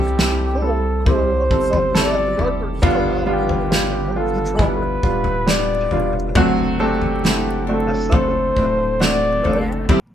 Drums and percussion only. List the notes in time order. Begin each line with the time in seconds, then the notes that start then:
0.19 snare
1.06 kick, floor tom
1.51 kick
1.73 floor tom
1.95 snare
2.39 floor tom
2.83 kick, floor tom
3.49 floor tom
3.72 snare
4.59 kick, floor tom
5.03 kick
5.24 floor tom
5.48 snare
5.91 floor tom
6.35 kick, floor tom
7.02 floor tom
7.25 snare
8.12 kick, floor tom
8.57 kick
9.02 snare
9.45 floor tom
9.89 kick, floor tom